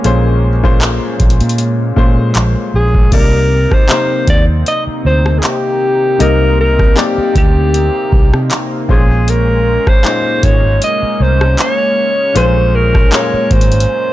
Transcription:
Already playing: grand piano A#2 G#3 C#4 G4, analog synth pad G#3 A#3 C#4
0.04 fingered electric bass A#1, grand piano A#2 G#3 C#4 C5, closed hi-hat
0.63 grand piano A#2 G#3 C#4 C5, kick
0.81 clap, closed hi-hat
1.20 fingered electric bass A#1, kick, closed hi-hat
1.30 closed hi-hat
1.41 fingered electric bass A#2, closed hi-hat
1.49 closed hi-hat
1.58 closed hi-hat
1.96 grand piano A#2 G#3 C#4 C5, fingered electric bass A#2, kick
2.35 fingered electric bass A#1, clap, closed hi-hat
2.74 fingered electric bass A#1, alto saxophone G#4
2.94 kick
3.12 fingered electric bass C2, grand piano C3 A#3 D#4 D5, analog synth pad C3 A#3 C4 D#4, alto saxophone A#4, kick, closed hi-hat, crash
3.71 alto saxophone C5, kick, cross-stick
3.89 grand piano C3 A#3 D#4 C5, clap, closed hi-hat
4.28 fingered electric bass D#2, alto saxophone D5, kick, closed hi-hat
4.66 alto saxophone D#5, closed hi-hat
4.87 muted fingered electric bass stroke
5.05 fingered electric bass D2, alto saxophone C5
5.26 cross-stick
5.38 alto saxophone G#4
5.43 alto saxophone G4, clap, closed hi-hat
6.19 fingered electric bass C2, grand piano C3 A#3 D#4 D#5, analog synth pad C4, alto saxophone A#4, closed hi-hat
6.61 alto saxophone A#4
6.79 kick, cross-stick
6.96 grand piano C3 A#3 D#4 D5, alto saxophone G4, clap, closed hi-hat
7.18 muted fingered electric bass stroke
7.35 fingered electric bass D2, alto saxophone G4, kick, closed hi-hat
7.74 closed hi-hat
8.12 fingered electric bass C2, kick
8.34 fingered electric bass C3, cross-stick
8.51 clap, closed hi-hat
8.89 fingered electric bass A#1, grand piano A#2 G#3 C#4 C5, analog synth pad G#3 C#4, alto saxophone G#4, kick
9.28 alto saxophone A#4, closed hi-hat
9.87 alto saxophone C5, kick, cross-stick
10.04 grand piano A#2 G#3 C#4 D#4, clap, closed hi-hat
10.43 fingered electric bass G#1, alto saxophone C#5, kick, closed hi-hat
10.82 alto saxophone D#5, closed hi-hat
11.03 muted fingered electric bass stroke
11.20 fingered electric bass C2, alto saxophone C5
11.41 cross-stick
11.58 alto saxophone C#5, clap, closed hi-hat
12.35 fingered electric bass A#1, grand piano A#2 G#3 C#4 C5, alto saxophone C5, closed hi-hat
12.75 alto saxophone A#4
12.95 kick, cross-stick
13.12 grand piano A#2 G#3 C#4 A#4, alto saxophone C#5, clap, closed hi-hat
13.34 muted fingered electric bass stroke
13.51 fingered electric bass G#1, alto saxophone C5, kick, closed hi-hat
13.61 closed hi-hat
13.72 closed hi-hat
13.80 closed hi-hat

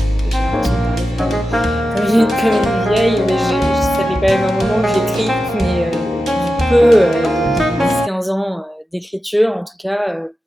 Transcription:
Already playing: upright bass G#1
0.19 ride
0.31 tenor saxophone C4, hi-hat pedal, ride
0.52 grand piano A#3 D#4 G#4 C#5, muted upright bass stroke
0.65 upright bass A#1, tenor saxophone A#3, ride
0.97 hi-hat pedal, ride
1.18 tenor saxophone F#3, grand piano C#4 F#4 C5 D#5, ride
1.31 tenor saxophone G#3, ride
1.51 grand piano A#3 D#4 G#4 C5, tenor saxophone A#3
1.64 upright bass D#2, ride
1.97 ride
2.17 grand piano A#3 D#4 G#4 C5
2.29 tenor saxophone C4, hi-hat pedal, ride
2.50 grand piano C4 F4 A#4 C#5, snare
2.63 upright bass A#1, tenor saxophone A#3, ride
2.85 tenor saxophone G#3
2.96 hi-hat pedal, ride
3.17 tenor saxophone G#3, grand piano C#4 F#4 C5 D#5, ride
3.28 tenor saxophone C4, ride
3.49 tenor saxophone C#4, ride
3.61 upright bass D#2, snare, ride
3.83 kick
3.95 ride
4.16 kick
4.27 upright bass A#2, tenor saxophone C4, hi-hat pedal, ride
4.48 ride
4.60 upright bass A#1, tenor saxophone A#3, ride
4.83 tenor saxophone G#3
4.94 grand piano G#3 C#4 F#4 A#4, hi-hat pedal, ride
5.14 snare, ride
5.26 tenor saxophone C4, ride
5.47 tenor saxophone A#3, muted upright bass stroke
5.59 upright bass D#2, ride
5.92 grand piano A#3 D#4 G#4 C5, ride
6.26 tenor saxophone C#4, hi-hat pedal, ride
6.47 ride
6.58 upright bass D#2, tenor saxophone C4, ride
6.79 grand piano A#3 D#4 G#4 C5, tenor saxophone A#3
6.92 hi-hat pedal, ride
7.12 tenor saxophone A#3, ride
7.24 grand piano A#3 D#4 G#4 C5, tenor saxophone F4, ride
7.44 upright bass C#2
7.56 upright bass A#1, tenor saxophone D#4, ride
7.77 grand piano C4 F4 A#4 C#5, tenor saxophone C#4
7.90 ride

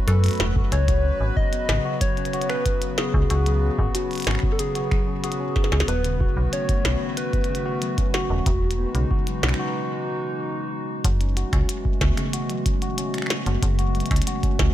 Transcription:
Already playing: ambient pad E3 F#3 A3 F#4, tine electric piano F#3 B3 C#4 F#4, synth texture B4
0.08 fm bass F#2, tine electric piano F#2, soft synth lead A4, closed hi-hat
0.24 tine electric piano F#3, closed hi-hat
0.26 closed hi-hat
0.28 closed hi-hat
0.31 closed hi-hat
0.33 closed hi-hat
0.35 closed hi-hat
0.40 fm bass E1, tine electric piano F#4, snare
0.56 tine electric piano F#4, kick
0.72 fm bass C#2, ambient pad C#3 B3, tine electric piano C#4, soft synth lead C#5, closed hi-hat
0.88 tine electric piano F#4, kick, closed hi-hat
1.04 tine electric piano C#4
1.21 fm bass G#1
1.37 soft synth lead D#5, kick
1.53 tine electric piano B3, closed hi-hat
1.69 fm bass G#1, tine electric piano C#3, finger snap, snare
1.85 tine electric piano F#4
2.01 tine electric piano F#3, soft synth lead C#5, kick, closed hi-hat
2.17 tine electric piano C#4, closed hi-hat
2.25 closed hi-hat
2.33 tine electric piano F#4, closed hi-hat
2.42 closed hi-hat
2.50 tine electric piano C#4, soft synth lead B4, finger snap
2.66 kick, closed hi-hat
2.82 closed hi-hat
2.98 tine electric piano B3, soft synth lead G#4, snare
3.14 fm bass C#2, tine electric piano C#3, kick
3.30 fm bass C#2, tine electric piano F#4, closed hi-hat
3.46 tine electric piano F#3, closed hi-hat
3.63 tine electric piano C#4
3.79 fm bass G#1, tine electric piano F#4, kick
3.95 tine electric piano C#4, soft synth lead F#4, closed hi-hat
4.11 closed hi-hat
4.13 closed hi-hat
4.15 closed hi-hat
4.18 closed hi-hat
4.20 closed hi-hat
4.22 closed hi-hat
4.25 fm bass G#1, finger snap, snare, closed hi-hat
4.31 finger snap
4.35 finger snap
4.39 finger snap
4.43 tine electric piano B3, kick
4.52 soft synth lead A4
4.59 tine electric piano C#3, soft synth lead G#4, closed hi-hat
4.75 tine electric piano F#4, closed hi-hat
4.91 tine electric piano F#3, finger snap, kick
5.08 tine electric piano C#4
5.24 tine electric piano F#4, soft synth lead G#4, closed hi-hat
5.32 closed hi-hat
5.40 tine electric piano C#4
5.56 kick, snare
5.64 snare
5.72 fm bass C#2, snare
5.80 snare
5.88 fm bass D#1, ambient pad D#3 A3 F#4, tine electric piano B3, soft synth lead B4, closed hi-hat
6.04 tine electric piano C#3, closed hi-hat
6.20 tine electric piano F#4, kick
6.37 fm bass B1, tine electric piano F#3
6.53 tine electric piano C#4, soft synth lead C#5, closed hi-hat
6.69 tine electric piano F#4, kick, closed hi-hat
6.85 fm bass B1, tine electric piano C#4, finger snap, snare
7.17 soft synth lead B4, closed hi-hat
7.33 tine electric piano B3, kick, closed hi-hat
7.44 closed hi-hat
7.49 tine electric piano C#3
7.55 closed hi-hat
7.66 tine electric piano F#4
7.82 tine electric piano F#3, closed hi-hat
7.98 tine electric piano C#4, kick, closed hi-hat
8.14 soft synth lead F#4, tine electric piano F#4, snare
8.30 fm bass D#1, tine electric piano C#4
8.46 fm bass E1, ambient pad E3 G#3 D#4 F#4, kick, closed hi-hat
8.71 closed hi-hat
8.79 tine electric piano B3
8.95 fm bass B1, tine electric piano C#3, closed hi-hat
9.11 tine electric piano F#4, kick
9.27 tine electric piano F#3, closed hi-hat
9.43 fm bass B1, tine electric piano C#4, finger snap, snare
9.49 finger snap
9.54 finger snap
9.59 tine electric piano F#4
11.04 fm bass F#1, ambient pad E3 G#3 A3 F#4, tine electric piano F#3, kick, closed hi-hat
11.21 tine electric piano C#4, closed hi-hat
11.37 tine electric piano F#4, closed hi-hat
11.53 fm bass C#2, tine electric piano C#4, finger snap, kick, closed hi-hat
11.69 closed hi-hat
11.85 kick
12.01 fm bass C#2, tine electric piano B3, kick, snare
12.17 tine electric piano C#3, finger snap, closed hi-hat
12.33 tine electric piano F#4, closed hi-hat
12.50 tine electric piano F#3, closed hi-hat
12.66 tine electric piano C#4, kick, closed hi-hat
12.82 tine electric piano F#4, closed hi-hat
12.98 tine electric piano C#4, closed hi-hat
13.14 finger snap, closed hi-hat
13.18 finger snap
13.22 finger snap
13.26 finger snap
13.30 snare, closed hi-hat
13.46 fm bass F#1, tine electric piano B3, closed hi-hat
13.62 fm bass F#1, tine electric piano C#3, kick, closed hi-hat
13.79 tine electric piano F#4, closed hi-hat
13.95 tine electric piano F#3, closed hi-hat
14.00 closed hi-hat
14.06 closed hi-hat
14.11 fm bass C#2, tine electric piano C#4, finger snap, kick, closed hi-hat
14.16 closed hi-hat
14.22 closed hi-hat
14.27 tine electric piano F#4, closed hi-hat
14.43 tine electric piano C#4, kick, closed hi-hat
14.59 fm bass C#2, kick, snare

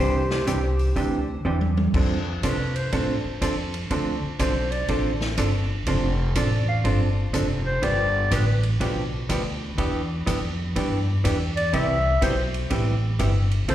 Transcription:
Already playing: clarinet G4, electric slide guitar C5
0.00 upright bass C2, hollow-body jazz guitar C3 E3 D4 G4
0.30 snare
0.47 upright bass C2, hollow-body jazz guitar C3 E3 D4 G4, closed hi-hat
0.79 open hi-hat
0.96 upright bass D2, hollow-body jazz guitar C3 E3 D4 G4, kick, open hi-hat
1.45 upright bass E2, hollow-body jazz guitar C3 E3 D4 G4
1.61 high tom
1.77 high tom
1.94 upright bass F2, hollow-body jazz guitar F3 C4 D4 A4, kick, crash
2.43 upright bass C3, hollow-body jazz guitar F3 C4 D4 A4, clarinet B4, kick, hi-hat pedal, ride
2.75 clarinet C5, ride
2.92 upright bass A2, hollow-body jazz guitar F3 C4 D4 A4, kick, ride
3.24 muted upright bass stroke
3.41 upright bass F2, hollow-body jazz guitar F3 C4 D4 A4, kick, hi-hat pedal, ride
3.74 ride
3.91 upright bass D2, hollow-body jazz guitar D3 F3 C4 D4 A4, kick, ride
4.23 muted upright bass stroke
4.39 upright bass B1, hollow-body jazz guitar D3 F3 C4 D4 A4, clarinet C5, kick, hi-hat pedal, ride
4.72 clarinet D5, ride
4.88 upright bass A1, hollow-body jazz guitar D3 F3 C4 D4 A4, kick, ride
5.21 snare
5.38 upright bass G1, hollow-body jazz guitar D3 F3 C4 D4 A4, kick, hi-hat pedal, ride
5.86 upright bass F1, hollow-body jazz guitar F3 C4 D4 A4, kick, ride
6.35 upright bass A1, hollow-body jazz guitar F3 C4 D4 A4, clarinet D5, kick, hi-hat pedal, ride
6.69 clarinet F5
6.84 upright bass G1, hollow-body jazz guitar F3 C4 D4 A4, kick, ride
7.33 upright bass F1, hollow-body jazz guitar F3 C4 D4 A4, kick, hi-hat pedal, ride
7.66 clarinet C5
7.82 upright bass G1, hollow-body jazz guitar D3 F3 B3 D4 G4, clarinet D5, kick, ride
8.31 upright bass A1, hollow-body jazz guitar D3 F3 B3 D4 G4, clarinet B4, kick, hi-hat pedal, ride
8.63 ride
8.80 upright bass B1, hollow-body jazz guitar D3 F3 B3 D4 G4, kick, ride
9.29 upright bass D2, hollow-body jazz guitar D3 F3 B3 D4 G4, kick, hi-hat pedal, ride
9.78 upright bass E2, hollow-body jazz guitar E3 B3 D4 G4, kick, ride
10.26 upright bass F2, hollow-body jazz guitar E3 B3 D4 G4, kick, hi-hat pedal, ride
10.76 upright bass G2, hollow-body jazz guitar E3 B3 D4 G4, kick, ride
11.24 upright bass E2, hollow-body jazz guitar E3 B3 D4 G4, kick, hi-hat pedal, ride
11.57 clarinet D5, ride
11.73 upright bass C2, hollow-body jazz guitar C3 G3 B3 E4 G4, clarinet E5, kick, ride
12.22 upright bass B1, hollow-body jazz guitar C3 G3 B3 E4 G4, clarinet C5, kick, hi-hat pedal, ride
12.54 ride
12.70 upright bass A1, hollow-body jazz guitar C3 G3 B3 E4 G4, kick, ride
13.19 upright bass G1, hollow-body jazz guitar C3 G3 B3 E4 G4, kick, hi-hat pedal, ride
13.51 ride
13.68 upright bass F1, hollow-body jazz guitar F3 C4 E4 A4, clarinet C5, kick, ride

